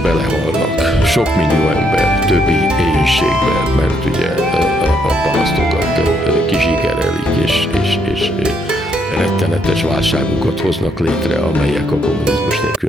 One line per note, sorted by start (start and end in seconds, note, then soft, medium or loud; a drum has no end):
0.00 0.29 B4 medium
0.05 0.29 A1 loud
0.05 0.52 E3 medium
0.05 0.53 B3 medium
0.05 0.53 C4 medium
0.05 0.54 E4 medium
0.05 high bongo medium
0.30 0.53 A1 medium
0.30 0.53 A4 medium
0.30 high bongo soft
0.54 0.77 E3 medium
0.54 0.77 B3 medium
0.54 0.77 C4 medium
0.54 0.76 E4 medium
0.54 0.77 E5 medium
0.54 0.99 E5 medium
0.54 high bongo medium
0.78 1.01 E2 loud
0.78 1.01 B3 soft
0.78 1.02 C4 soft
0.78 1.01 E4 soft
0.78 1.25 D5 medium
1.02 1.25 D2 medium
1.02 1.29 F5 medium
1.02 muted steel-string acoustic guitar stroke medium
1.02 high bongo medium
1.26 1.60 D2 medium
1.26 1.49 E4 medium
1.26 1.53 A5 medium
1.26 high bongo soft
1.50 1.73 D3 medium
1.50 1.73 F3 medium
1.50 1.73 A3 medium
1.50 1.73 D4 medium
1.50 1.73 E4 medium
1.50 1.97 A4 medium
1.50 1.74 G5 medium
1.50 high bongo soft
1.50 low bongo medium
1.62 1.73 D3 medium
1.73 1.97 A1 loud
1.73 1.98 A3 soft
1.73 1.97 D4 soft
1.73 1.97 E4 soft
1.73 2.73 G5 loud
1.73 high bongo soft
1.97 2.21 G1 loud
1.97 2.45 C3 medium
1.97 2.45 G3 medium
1.97 2.46 C4 medium
1.97 2.21 D4 medium
1.97 2.46 D4 medium
1.97 2.46 G4 medium
1.97 high bongo medium
2.22 2.45 G1 medium
2.22 2.69 G4 medium
2.22 high bongo soft
2.46 2.69 C3 medium
2.46 2.69 G3 medium
2.46 2.70 C4 medium
2.46 2.69 D4 medium
2.46 2.69 G4 medium
2.46 high bongo medium
2.70 2.92 B1 medium
2.70 3.17 C4 medium
2.70 2.93 C4 soft
2.70 2.93 D4 soft
2.70 2.93 G4 soft
2.70 2.97 A5 medium
2.93 3.16 C2 loud
2.93 3.21 G5 medium
2.93 muted steel-string acoustic guitar stroke medium
2.93 high bongo medium
3.17 3.52 C2 medium
3.17 3.65 E4 medium
3.17 3.67 C6 loud
3.17 high bongo soft
3.42 3.65 C3 medium
3.42 3.65 E3 medium
3.42 3.65 G3 medium
3.42 3.66 C4 medium
3.42 3.65 E4 medium
3.42 high bongo soft
3.42 low bongo medium
3.53 3.65 C3 medium
3.65 3.88 C2 loud
3.65 3.89 G3 soft
3.65 3.90 C4 soft
3.65 3.89 E4 soft
3.65 4.13 G4 medium
3.65 high bongo soft
3.89 4.13 F2 medium
3.89 4.37 F3 medium
3.89 4.37 G3 medium
3.89 4.38 C4 medium
3.89 4.38 G4 medium
3.89 high bongo medium
4.13 4.36 F2 medium
4.13 4.37 F4 medium
4.13 high bongo soft
4.38 4.61 F3 medium
4.38 4.61 G3 medium
4.38 4.62 C4 medium
4.38 4.61 G4 medium
4.38 4.61 C5 medium
4.38 4.90 G5 medium
4.38 high bongo medium
4.62 4.85 D#2 loud
4.62 4.86 G3 soft
4.62 4.86 C4 soft
4.62 4.85 G4 soft
4.62 5.08 D5 medium
4.86 5.09 D2 loud
4.86 5.14 B5 medium
4.86 muted steel-string acoustic guitar stroke medium
4.86 high bongo medium
5.10 5.44 D2 medium
5.10 5.33 E4 medium
5.10 5.35 A5 loud
5.10 high bongo soft
5.34 5.57 D3 medium
5.34 5.57 F3 medium
5.34 5.57 A3 medium
5.34 5.57 D4 medium
5.34 5.57 E4 medium
5.34 5.80 A4 medium
5.34 5.61 G5 medium
5.34 high bongo soft
5.34 low bongo medium
5.45 5.57 D3 medium
5.57 5.80 D#2 loud
5.57 5.82 A3 soft
5.57 5.81 D4 soft
5.57 5.81 E4 soft
5.57 5.76 F5 medium
5.57 high bongo soft
5.76 5.85 F5 medium
5.81 6.04 E2 loud
5.81 6.28 B2 medium
5.81 6.28 E3 medium
5.81 6.29 G#3 medium
5.81 6.29 B3 medium
5.81 6.05 E4 medium
5.81 6.30 E4 medium
5.81 6.31 E5 medium
5.81 high bongo medium
6.06 6.28 E2 medium
6.06 6.52 G#4 medium
6.06 high bongo soft
6.29 6.52 B2 medium
6.29 6.53 E3 medium
6.29 6.53 G#3 medium
6.29 6.53 B3 medium
6.29 6.52 E4 medium
6.29 high bongo medium
6.53 6.99 B1 medium
6.53 6.77 G#3 soft
6.53 6.77 B3 soft
6.53 6.77 E4 soft
6.53 7.00 E4 medium
6.77 muted steel-string acoustic guitar stroke soft
6.77 high bongo medium
7.01 7.24 E2 medium
7.01 7.48 G#4 medium
7.01 high bongo soft
7.25 7.47 E2 medium
7.25 7.48 B2 medium
7.25 7.49 E3 medium
7.25 7.49 G#3 medium
7.25 7.49 B3 medium
7.25 7.48 E4 medium
7.25 high bongo soft
7.25 low bongo medium
7.49 7.71 G#2 medium
7.49 7.73 G#3 soft
7.49 7.73 B3 soft
7.49 7.72 E4 soft
7.49 7.73 D5 medium
7.49 high bongo soft
7.73 8.07 G2 medium
7.73 8.20 G3 medium
7.73 8.21 B3 medium
7.73 8.21 F4 medium
7.73 high bongo medium
8.09 8.43 G2 medium
8.21 8.44 G3 medium
8.21 8.45 B3 medium
8.21 8.44 F4 medium
8.21 high bongo medium
8.44 8.90 D2 medium
8.44 8.68 B3 soft
8.44 8.68 F4 soft
8.44 8.68 G4 medium
8.44 high bongo soft
8.69 8.92 A4 medium
8.69 muted steel-string acoustic guitar stroke medium
8.69 high bongo medium
8.93 9.15 G2 medium
8.93 9.37 B4 medium
8.93 high bongo soft
9.16 9.62 G2 loud
9.16 9.40 G3 medium
9.16 9.40 B3 medium
9.16 9.39 F4 medium
9.16 high bongo soft
9.16 low bongo medium
9.40 9.64 B3 soft
9.40 9.63 F4 soft
9.40 high bongo soft
9.64 9.98 A2 medium
9.64 10.11 E3 medium
9.64 10.11 G3 medium
9.64 10.12 C4 medium
9.64 10.12 E4 medium
9.64 high bongo medium
10.00 10.34 A2 medium
10.12 10.35 E3 medium
10.12 10.35 G3 medium
10.12 10.36 C4 medium
10.12 10.35 E4 medium
10.12 high bongo medium
10.35 10.81 E2 medium
10.35 10.59 G3 soft
10.35 10.59 C4 soft
10.35 10.59 E4 soft
10.35 high bongo soft
10.60 muted steel-string acoustic guitar stroke medium
10.60 high bongo medium
10.83 11.06 A2 medium
10.83 high bongo soft
11.07 11.53 D#2 medium
11.07 11.30 E3 medium
11.07 11.31 G3 medium
11.07 11.30 C4 medium
11.07 11.30 E4 medium
11.07 high bongo soft
11.07 low bongo medium
11.31 11.55 G3 soft
11.31 11.54 C4 soft
11.31 11.54 E4 medium
11.31 high bongo soft
11.55 11.89 D2 medium
11.55 12.01 D3 medium
11.55 12.02 A3 medium
11.55 12.02 D4 medium
11.55 12.03 F#4 medium
11.55 high bongo medium
11.91 12.25 D2 medium
12.03 12.26 D3 medium
12.03 12.26 A3 medium
12.03 12.26 D4 medium
12.03 12.26 F#4 medium
12.03 high bongo medium
12.27 12.72 A1 medium
12.27 12.50 A3 soft
12.27 12.50 D4 soft
12.27 12.50 F#4 medium
12.27 12.50 B4 loud
12.27 high bongo soft
12.51 12.74 C5 medium
12.51 muted steel-string acoustic guitar stroke medium
12.51 high bongo medium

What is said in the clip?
belehalnak, sok millió ember többi éhénységbe, mert ugye a parasztokat kizsigerelik, és, és, és rettenetes válságokat hoznak létre, amelyek a kommunizmus nélkül